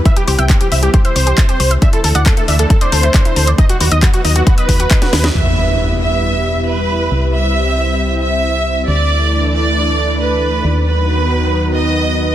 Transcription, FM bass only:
\new Staff \with { instrumentName = "FM bass" } { \clef bass \time 4/4 \key e \minor \tempo 4 = 136 r8 c,16 c,8 r16 c,8 r8 c,8 r8 c,8 | r8 d,16 d,8 r16 d,8 r8 d,8 r8 d,8 | r8 dis,16 dis,8 r16 dis,8 r8 dis,8 r8 dis,8 | e,1 |
c,1 | d,1 | dis,1 | }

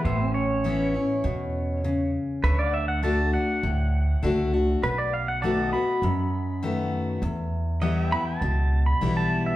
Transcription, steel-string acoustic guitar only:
\new Staff \with { instrumentName = "Steel-string acoustic guitar" } { \time 4/4 \key d \major \tempo 4 = 100 << { r4 <e b cis' e'>8 <cis' e'>8 r2 | r4 <d a d' fis'>8 <d' fis'>8 r4 <d a d' fis'>8 <d' fis'>8 | r4 <dis a b fis'>8 <b fis'>8 r4 <dis a b fis'>4 | r4 <e g b e'>8 <b e'>8 r4 <e g b e'>4 | } \\ { a,2 b,4 cis4 | d2 a,2 | b,2 fis,2 | e,2 b,2 | } >> }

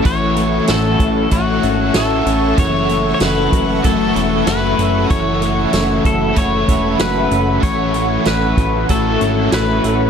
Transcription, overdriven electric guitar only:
\new Staff \with { instrumentName = "Overdriven electric guitar" } { \clef bass \time 4/4 \key a \major \tempo 4 = 95 <a, fis cis' e'>2 <fis cis' e'>4 <a, fis cis' e'>4 | <fis, cis e a e'>2 <fis, cis e a e'>4 <cis e a e'>4 | <fis, cis e a e'>2 <fis, cis e a e'>2 | <a, fis cis' e'>2 <fis cis' e'>2 | }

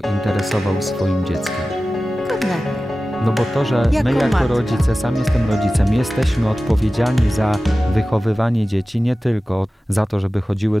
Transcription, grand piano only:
\new Staff \with { instrumentName = "Grand piano" } { \time 4/4 \key fis \major \tempo 4 = 126 << { r1 | r4. eis''8 fis''4 gis''8 ais''8 | r1 | r2 r8 ais''8 dis''4 |
r1 | } \\ { <cis' fis' gis' cis''>8 <cis' fis' gis' cis''>8 <cis' fis' gis' cis''>8 <cis' fis' gis' cis''>8 <cis' fis' gis' cis''>8 <cis' fis' gis' ais'>8 <cis' fis' gis' cis''>8 <cis' fis' gis' cis''>8 | <cis' fis' gis' cis''>8 <cis' fis' gis' cis''>8 <cis' fis' gis' b'>8 <cis' fis' gis' cis''>8 <cis' fis' gis' cis''>8 <cis' fis' gis' cis''>8 <cis' fis' gis' cis''>8 <dis' eis' gis' cis''>8~ | <dis' eis' gis' cis''>8 <dis' eis' gis' ais'>8 cis''8 <dis' eis' gis' cis''>8 <dis' eis' gis' cis''>8 <dis' eis' gis' ais'>8 <dis' eis' gis' cis''>8 <dis' eis' gis' cis''>8 | <dis' eis' gis' cis''>8 <dis' eis' gis' b'>8 <dis' eis' gis' cis''>8 <dis' eis' gis' cis''>8 <dis' eis' gis' cis''>8 <dis' eis' gis' cis''>8 <dis' eis' gis' cis''>8 <dis' eis' gis' cis''>8 |
<cis' fis' ais' cis''>8 r2. r8 | } >> }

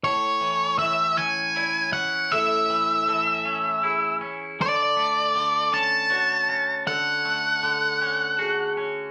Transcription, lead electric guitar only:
\new Staff \with { instrumentName = "Lead electric guitar" } { \time 6/8 \key a \major \tempo 4. = 53 cis''4 e''8 gis''4 fis''8 | e''2~ e''8 r8 | d''4. a''4. | fis''2~ fis''8 r8 | }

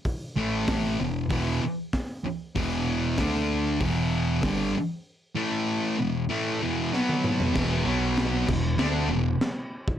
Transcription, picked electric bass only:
\new Staff \with { instrumentName = "Picked electric bass" } { \clef bass \time 4/4 \key a \major \tempo 4 = 96 r8 a,,4 e,,8 e,,8 r4. | e,,4 d,4 e,,4 g,,8 r8 | r1 | e,,8 b,,4 e,,8 d,8 e,,8 r4 | }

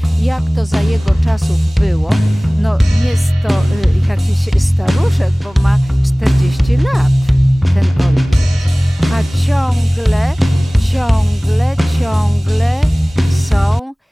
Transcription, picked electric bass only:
\new Staff \with { instrumentName = "Picked electric bass" } { \clef bass \time 4/4 \key ees \mixolydian \tempo 4 = 87 ees,8 ees,8 ees,8 ees,8 ees,8 ees,8 aes,8 ees,8 | f,,8 f,,8 f,,8 f,,8 f,,8 f,,8 f,,4 | c,8 c,8 c,8 c,8 c,8 c,8 f,8 c,8 | f,,8 f,,8 ees,8 f,,8 f,,8 ees,8 f,,8 f,,8 |
f,,8 f,,8 ees,8 f,,8 f,,8 ees,8 f,,8 f,,8 | }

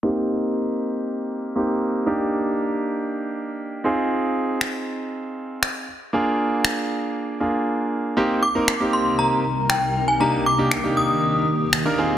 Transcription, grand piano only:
\new Staff \with { instrumentName = "Grand piano" } { \time 4/4 \key c \minor \tempo 4 = 118 <bes c' ees' g'>2. <bes c' ees' g'>4 | <bes d' ees' g'>2.~ <bes d' ees' g'>8 <c' ees' f' aes'>8~ | <c' ees' f' aes'>2.~ <c' ees' f' aes'>8 r8 | <bes d' f' aes'>2~ <bes d' f' aes'>8 <bes d' f' aes'>4. |
<bes c' ees' g'>8 r16 <bes c' ees' bes'>16 r16 <bes c' ees' g'>4~ <bes c' ees' g'>16 r4. | <bes d' ees' g'>8 r16 <bes d' ees' g'>16 r16 <bes d' ees' g'>4~ <bes d' ees' g'>16 r8. <bes d' ees' bes'>16 <c' ees' f' aes'>8 | }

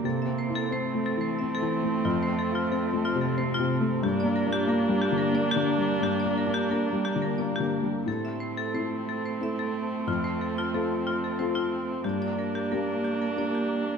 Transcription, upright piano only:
\new Staff \with { instrumentName = "Upright piano" } { \time 3/4 \key g \dorian \tempo 4 = 90 \tuplet 3/2 { c8 c'8 e'8 c'8 a8 e8 c'8 e8 a8 } | \tuplet 3/2 { f,8 c'8 f'8 c'8 a8 c8 c'8 c8 a8 } | \tuplet 3/2 { g,8 bes8 d'8 bes8 g8 d8 bes8 d8 g8 } | \tuplet 3/2 { g,8 bes8 d'8 bes8 g8 d8 bes8 d8 g8 } |
a,4 <c' e' a'>4 <c' e' a'>4 | f,4 <c' f' a'>4 <c' f' a'>4 | g,4 <bes d' g'>4 <bes d' g'>4 | }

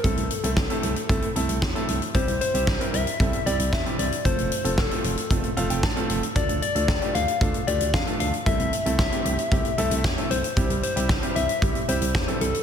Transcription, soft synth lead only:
\new Staff \with { instrumentName = "Soft synth lead" } { \time 4/4 \key a \phrygian \tempo 4 = 114 a'2.~ a'8 r8 | c''8 c''4 e''4 d''8 e''8 d''8 | c''4 a'2~ a'8 r8 | d''8 d''4 f''4 d''8 f''8 f''8 |
e''4 e''2~ e''8 c''8~ | c''8 c''4 e''4 c''4 a'8 | }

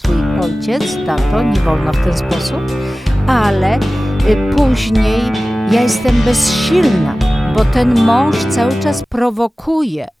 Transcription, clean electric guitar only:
\new Staff \with { instrumentName = "Clean electric guitar" } { \time 4/4 \key d \dorian \tempo 4 = 80 d8 a8 fis'8 d'8 c8 c'8 g'8 c'8 | g,8 b8 g'8 d'8 a,8 e'8 a'8 e'8 | d8 fis8 a8 fis'8 c8 g'8 e'8 e8 | }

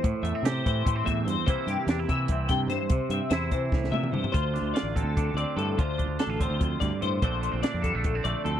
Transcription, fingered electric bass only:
\new Staff \with { instrumentName = "Fingered electric bass" } { \clef bass \time 7/8 \key d \minor \tempo 4 = 146 a,16 r16 e,16 r16 c8 a,8 a,8 a,8 g,16 r16 | c,16 r16 g,16 r16 e,8 c8 c,8 c8 g,16 r16 | c,16 r16 g,16 r16 e,8 c8 c,8 c8 g,16 r16 | d,8. d,16 r16 a,,8 d,8. d,16 r16 g,8 |
d,8. d,16 r16 a,,8 d,8. d,16 r16 g,8 | bes,,8. bes,,16 r16 f,8 bes,,8. bes,,16 r16 d,8 | }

